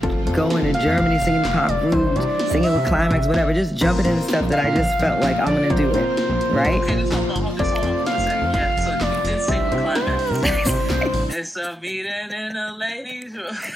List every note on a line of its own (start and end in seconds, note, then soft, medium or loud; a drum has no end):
0.00 0.13 F1 loud
0.00 3.30 C3 medium
0.00 1.88 F3 medium
0.00 1.90 A3 medium
0.00 0.22 C4 medium
0.00 1.90 F4 medium
0.00 0.22 F4 medium
0.00 0.22 A4 loud
0.00 kick loud
0.00 closed hi-hat medium
0.27 0.36 F2 loud
0.27 1.02 C4 medium
0.27 1.02 F4 medium
0.27 1.02 A4 loud
0.27 closed hi-hat medium
0.50 snare loud
0.50 closed hi-hat medium
0.62 0.72 F1 medium
0.74 1.70 F5 loud
0.74 closed hi-hat medium
0.86 0.95 F2 loud
0.98 1.07 F1 loud
0.98 kick loud
0.98 closed hi-hat medium
1.21 1.31 F1 loud
1.21 closed hi-hat medium
1.45 1.54 F1 loud
1.45 snare loud
1.45 clap loud
1.45 closed hi-hat medium
1.68 1.78 F1 medium
1.68 1.94 D5 loud
1.68 closed hi-hat medium
1.92 2.02 C2 loud
1.92 3.33 E3 medium
1.92 3.33 G3 medium
1.92 3.33 D4 medium
1.92 2.11 D4 medium
1.92 2.11 E4 medium
1.92 2.11 C5 medium
1.92 2.17 C5 medium
1.92 kick loud
1.92 closed hi-hat medium
2.16 2.25 C3 loud
2.16 2.91 D4 medium
2.16 2.91 E4 medium
2.16 2.91 C5 medium
2.16 2.65 D5 loud
2.16 closed hi-hat medium
2.39 snare loud
2.39 closed hi-hat medium
2.51 2.61 C2 loud
2.63 3.58 E5 loud
2.63 open hi-hat soft
2.75 2.84 C3 loud
2.87 2.96 C2 loud
2.87 kick loud
2.87 closed hi-hat medium
3.11 3.20 C3 loud
3.11 kick loud
3.11 closed hi-hat medium
3.34 kick loud
3.34 snare medium
3.81 3.91 A#1 loud
3.81 7.56 C3 medium
3.81 9.44 F3 medium
3.81 7.55 A#3 medium
3.81 4.00 C4 medium
3.81 4.00 F4 medium
3.81 9.44 F4 medium
3.81 4.00 A#4 medium
3.81 4.00 C5 loud
3.81 kick loud
3.81 closed hi-hat medium
3.81 crash loud
4.05 4.14 A#2 loud
4.05 4.80 C4 medium
4.05 4.80 F4 medium
4.05 4.80 A#4 medium
4.05 4.80 C5 loud
4.05 closed hi-hat medium
4.28 snare loud
4.28 closed hi-hat medium
4.40 4.50 A#1 medium
4.52 5.43 F5 loud
4.52 closed hi-hat medium
4.64 4.73 A#2 loud
4.76 4.85 A#1 loud
4.76 kick loud
4.76 closed hi-hat medium
4.99 5.09 A#1 loud
4.99 closed hi-hat medium
5.23 5.32 A#1 loud
5.23 snare loud
5.23 clap loud
5.23 closed hi-hat medium
5.47 5.56 A#1 loud
5.47 5.72 D5 loud
5.47 closed hi-hat medium
5.70 5.80 A#1 loud
5.70 5.89 C4 medium
5.70 5.89 F4 medium
5.70 5.89 A#4 medium
5.70 5.93 C5 medium
5.70 5.89 D5 medium
5.70 kick loud
5.70 closed hi-hat medium
5.94 6.03 A#2 loud
5.94 6.69 C4 medium
5.94 6.69 F4 medium
5.94 6.69 A#4 medium
5.94 7.32 C5 loud
5.94 6.69 C5 medium
5.94 closed hi-hat medium
6.17 snare loud
6.17 closed hi-hat medium
6.29 6.39 A#1 loud
6.41 closed hi-hat medium
6.53 6.62 A#2 loud
6.65 6.74 A#1 loud
6.65 kick loud
6.65 closed hi-hat medium
6.88 6.98 A#2 loud
6.88 kick loud
6.88 closed hi-hat medium
7.12 7.21 A#1 loud
7.12 snare loud
7.12 clap loud
7.12 closed hi-hat medium
7.35 7.45 G1 loud
7.35 closed hi-hat medium
7.59 7.69 F1 loud
7.59 11.33 C3 medium
7.59 9.46 A3 medium
7.59 7.78 C4 medium
7.59 7.78 F4 medium
7.59 7.78 A4 medium
7.59 7.78 C5 medium
7.59 8.03 D5 loud
7.59 kick loud
7.59 closed hi-hat medium
7.83 7.92 F2 loud
7.83 8.58 C4 medium
7.83 8.58 F4 medium
7.83 8.58 A4 medium
7.83 8.58 C5 medium
7.83 closed hi-hat medium
8.06 8.50 F5 loud
8.06 snare loud
8.06 closed hi-hat medium
8.18 8.28 F1 medium
8.30 closed hi-hat medium
8.42 8.51 F2 loud
8.54 8.63 F1 loud
8.54 9.03 F5 loud
8.54 kick loud
8.54 closed hi-hat medium
8.77 8.87 F1 loud
8.77 closed hi-hat medium
9.01 9.10 F1 loud
9.01 9.50 D5 loud
9.01 snare loud
9.01 clap loud
9.01 closed hi-hat medium
9.24 9.34 F1 loud
9.24 closed hi-hat medium
9.48 9.58 C2 loud
9.48 11.33 G3 medium
9.48 11.33 D4 medium
9.48 9.67 D4 medium
9.48 9.67 E4 medium
9.48 11.33 E4 loud
9.48 9.67 G4 medium
9.48 9.67 C5 medium
9.48 9.95 E5 loud
9.48 kick loud
9.48 closed hi-hat medium
9.72 9.81 C3 loud
9.72 10.47 D4 medium
9.72 10.47 E4 medium
9.72 10.47 G4 medium
9.72 10.47 C5 medium
9.72 closed hi-hat medium
9.95 10.32 C5 medium
9.95 snare loud
9.95 closed hi-hat medium
10.07 10.17 C2 loud
10.19 open hi-hat soft
10.31 10.40 C3 loud
10.31 10.45 A#4 medium
10.43 10.52 C2 loud
10.43 10.68 D5 loud
10.43 kick loud
10.43 closed hi-hat medium
10.66 10.76 C3 loud
10.66 10.90 C5 medium
10.66 kick loud
10.66 closed hi-hat medium
10.90 10.99 C2 loud
10.90 11.23 C5 medium
10.90 snare loud
10.90 clap loud
10.90 closed hi-hat medium
11.13 11.23 A1 medium
11.13 open hi-hat medium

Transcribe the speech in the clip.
Going to Germany, singing the pop group, singing with Klymaxx, whatever, just jumping into stuff that I just felt like I'm gonna do it, right? okay, just hold on. Hold, just hold on for one second. Yeah, so you did sing with Klymaxx. it's a meeting in the ladies' room.